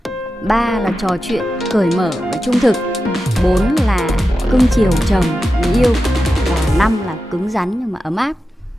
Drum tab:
HH |----x---x---x-x-x---x---x-----xx|x---x---x---x-x-x---x---x-----xx|x---x---x---x-x-x---x---x-----xx|x---x---x---x-x-x---x---x-----xx|
SD |----------------o---------------|----------------o-----------o---|o-------o-------o-------o-------|o---o---o---o---o-o-o-o-o-o-o-o-|
T1 |--------------------------------|--------------------------o-----|--------------------------------|--------------------------------|
T2 |--------------------------------|------------------------------o-|--------------------------------|--------------------------------|
BD |o-------------------o-----------|o-----------o-------------------|o-------o-------o-------o-------|o-------o-------o-------o-------|

HH |o-------------------------------|
SD |--------------------------------|
T1 |--------------------------------|
T2 |--------------------------------|
BD |o-------------------------------|